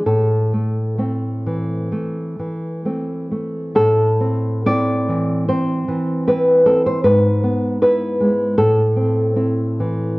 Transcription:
\new Staff \with { instrumentName = "Nylon-string guitar" } { \time 4/4 \key a \minor \tempo 4 = 70 << { a'2. r4 | a'4 d''4 c''4 b'8 a'16 c''16 | b'4 b'4 a'2 | } \\ { a,8 a8 <a c'>8 e8 a8 e8 <a c'>8 a8 | a,8 c'8 <c' e'>8 e8 c'8 e8 <c' e'>8 c'8 | gis,8 b8 <b e'>8 gis8 a,8 c'8 <c' e'>8 e8 | } >> }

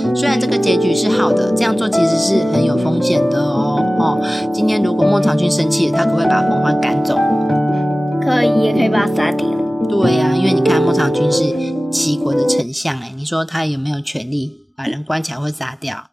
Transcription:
\new Staff \with { instrumentName = "Felt piano" } { \time 4/4 \key d \mixolydian \tempo 4 = 96 << { fis'8. g'16 a'8. b'16 d''4 e''4 | d''8. c''16 d''4 fis''4. r8 | d''4. e''8 fis''4. g''8 | fis''4. d''2~ d''8 |
fis'8. g'16 a'8. b'16 c''4. b'8 | } \\ { \tuplet 3/2 { b,8 a8 d'8 e'8 d'8 a8 fis8 a8 d'8 e'8 d'8 a8 } | \tuplet 3/2 { b,8 fis8 d'8 e'8 d'8 a8 fis8 a8 d'8 e'8 d'8 a8 } | \tuplet 3/2 { d8 a8 d'8 e'8 d'8 a8 fis8 a8 d'8 e'8 d'8 a8 } | \tuplet 3/2 { d8 fis8 d'8 e'8 d'8 a8 fis8 a8 d'8 e'8 d'8 a8 } |
\tuplet 3/2 { c8 c'8 d'8 e'8 d'8 c'8 e8 c'8 d'8 e'8 d'8 c'8 } | } >> }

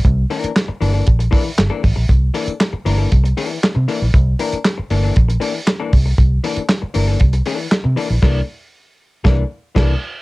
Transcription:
<<
  \new Staff \with { instrumentName = "Hollow-body jazz guitar" } { \time 4/4 \key c \mixolydian \tempo 4 = 117 r8 <e bes d' bes'>8 r8 <e bes d' a'>16 <e bes d' a'>16 r8 <e bes d' a'>16 r8 <e bes d' a'>16 r8 | r8 <e bes d' a'>16 r8. <e bes d' bes'>16 <e bes d' a'>16 r8 <e bes d' a'>8 r8 <e bes d' a'>16 r16 | r8 <e bes d' bes'>16 r8. <e bes d' a'>16 <e bes d' a'>16 r8 <e bes d' a'>16 r8 <e bes d' a'>16 r8 | r8 <e bes d' a'>16 r8. <e bes d' bes'>16 <e bes d' a'>16 r8 <e bes d' a'>8 r8 <e bes d' a'>16 r16 |
<e bes d' a'>8 r4. <e bes d' a'>8 r8 <e bes d' a'>8 r8 | }
  \new Staff \with { instrumentName = "Fingered electric bass" } { \clef bass \time 4/4 \key c \mixolydian c,8 r4 g,,8 bes,,8 r8 g,,16 r16 a,,16 bes,,16 | c,8 r4 g,,8 c,8 r8. c16 r16 bes,,16 | c,8 r4 g,,8 bes,,8 r4 c,8 | c,8 r4 g,,8 c,8 r8. c16 r16 bes,,16 |
c,8 r4. c,8 r8 c,8 r8 | }
  \new DrumStaff \with { instrumentName = "Drums" } \drummode { \time 4/4 <hh bd>8 hho16 hh16 <hc hh sn>8 hho8 <hh bd>16 hh16 <hho bd>8 <hc hh sn>8 <hho bd>8 | <hh bd>8 hho16 hh16 <hc hh sn>8 hho8 <hh bd>16 hh16 hho8 <hc hh sn>8 hho8 | <hh bd>8 hho16 hh16 <hc hh sn>8 hho8 <hh bd>16 hh16 hho8 <hc hh sn>8 <hho bd>8 | <hh bd>8 hho16 hh16 <hc hh sn>8 hho8 <hh bd>16 hh16 hho8 <hc hh sn>8 hho8 |
<cymc bd sn>4 r4 <bd sn>4 <cymc bd sn>4 | }
>>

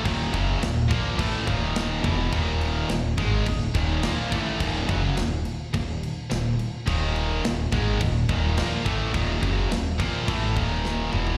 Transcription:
<<
  \new Staff \with { instrumentName = "Distorted electric guitar" } { \clef bass \time 4/4 \key ees \minor \tempo 4 = 106 <ees, bes, ees>8 <ges, des ges>8 <ees, bes,>8 <bes, f bes>8 <a, fes a>8 <ees, bes, ees>4 <fes, ces fes>8 | <ees, bes, ees>4 <ees, bes,>8 <aes, ees aes>8 <ees, bes,>8 <ees, bes, ees>8 <bes, f bes>8 <a, fes a>8 | <ees, bes, ees>8 <ges, des ges>8 <ees, bes,>8 r8 <ees, bes,>8 r8 <ees, bes,>8 r8 | <ees, bes, ees>4 <ees, bes,>8 <aes, ees aes>8 <ees, bes,>8 <ees, bes, ees>8 <bes, f bes>8 <a, fes a>8 |
<ees, bes, ees>8 <ges, des ges>8 <ees, bes,>8 <bes, f bes>8 <a, fes a>8 <ees, bes, ees>4 <fes, ces fes>8 | }
  \new Staff \with { instrumentName = "Upright bass" } { \clef bass \time 4/4 \key ees \minor ees,,8 ges,,8 ees,,8 bes,,8 a,,8 ees,,4 fes,,8 | ees,,4 ees,,8 aes,,8 ees,,8 ees,,8 bes,,8 a,,8 | ees,,8 ges,,8 ees,,8 r8 ees,,8 r8 ees,,8 r8 | ees,,4 ees,,8 aes,,8 ees,,8 ees,,8 bes,,8 a,,8 |
ees,,8 ges,,8 ees,,8 bes,,8 a,,8 ees,,4 fes,,8 | }
  \new DrumStaff \with { instrumentName = "Drums" } \drummode { \time 4/4 <cymc bd>8 <cymc bd>8 <cymc sn>8 <cymc bd>8 <cymc bd>8 <cymc bd>8 <cymc sn>8 <cymc bd>8 | <cymc bd>8 cymc8 <cymc sn>8 <cymc bd>8 <cymc bd>8 <cymc bd>8 <cymc sn>8 <cymc bd>8 | <cymc bd>8 <cymc bd>8 <cymc sn>8 cymc8 <cymc bd>8 cymc8 <cymc sn>8 cymc8 | <cymc bd>8 cymc8 <cymc sn>8 <cymc bd>8 <cymc bd>8 <cymc bd>8 <cymc sn>8 <cymc bd>8 |
<cymc bd>8 <cymc bd>8 <cymc sn>8 <cymc bd>8 <cymc bd>8 <cymc bd>8 sn8 toml16 tomfh16 | }
>>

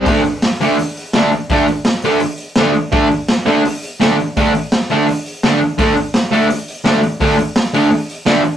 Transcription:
<<
  \new Staff \with { instrumentName = "Distorted electric guitar" } { \time 4/4 \key c \lydian \tempo 4 = 168 <d a d'>8 r4 <d a d'>8 r4 <d a d'>8 r8 | <d a d'>8 r4 <d a d'>8 r4 <d a d'>8 r8 | <d a d'>8 r4 <d a d'>8 r4 <d a d'>8 r8 | <d a d'>8 r4 <d a d'>8 r4 <d a d'>8 r8 |
<d a d'>8 r4 <d a d'>8 r4 <d a d'>8 r8 | <d a d'>8 r4 <d a d'>8 r4 <d a d'>8 r8 | }
  \new DrumStaff \with { instrumentName = "Drums" } \drummode { \time 4/4 <hho bd>8 hho8 <hho sn>8 hho8 hho8 hho8 <hho sn>8 hho8 | <hho bd>8 hho8 <hho sn>8 hho8 hho8 hho8 <hho sn>8 hho8 | <hho bd>8 hho8 <hho sn>8 hho8 hho8 hho8 <hho sn>8 hho8 | <hho bd>8 hho8 <hho sn>8 hho8 hho8 hho8 <hho sn>8 hho8 |
<hho bd>8 hho8 <hho sn>8 hho8 hho8 hho8 <hho sn>8 hho8 | <hho bd>8 hho8 <hho sn>8 hho8 hho8 hho8 <hho sn>8 hho8 | }
>>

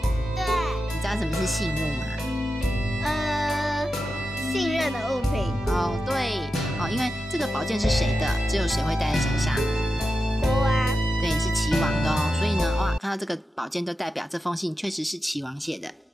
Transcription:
<<
  \new Staff \with { instrumentName = "Violin" } { \time 6/8 \key a \minor \tempo 4. = 46 c''4 e''8 e''4 b'8 | e''4 d''8 e''4 b'8 | g'4. e''4. | e''4 g''8 a''4. |
b''4. a''4. | }
  \new Staff \with { instrumentName = "Felt piano" } { \time 6/8 \key a \minor b''8 a'4 b'4 c'8 | b'4 d''4 c'4 | b'8 a'4 b'4 c''8 | c''4 r4 a'4 |
c''8 b'4 d''4 c''8 | }
  \new Staff \with { instrumentName = "Clean electric guitar" } { \time 6/8 \key a \minor <a, a c' e'>8 a8 e'8 a8 c'8 a8 | g8 g8 e'8 g4 g8 | g8 g8 e'8 g4 g8 | a,4 e'8 b'8 c'8 a8 |
a,4 e'8 b'8 c'8 a8 | }
  \new Staff \with { instrumentName = "Fingered electric bass" } { \clef bass \time 6/8 \key a \minor a,,2. | g,,2. | g,,2. | a,,8 a,,8 a,,8 a,,8 a,,8 a,,8 |
a,,4 a,,8 a,,8 e,8 a,,8 | }
  \new DrumStaff \with { instrumentName = "Drums" } \drummode { \time 6/8 <hh bd>8 hh8 hh8 <hh ss>8 hh8 hh8 | <hh bd>8 hh8 hh8 <hh ss>8 hh8 hh8 | <hh bd>8 <hh bd>8 hh8 <hh sn>8 hh8 hh8 | <cymc bd>8 hh8 hh8 <hh sn>8 hh8 hh8 |
<hh bd>8 hh8 hh8 <hh sn>8 hh8 hh8 | }
>>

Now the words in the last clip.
对，你知道什么是信物吗？呃，信任的物品，哦，对，哦，因为这个宝剑是谁的，只有谁会带在身上。国王。对，是齐王的哦。所以呢，哇，看到这个宝剑，就代表这封信确实是齐王写的，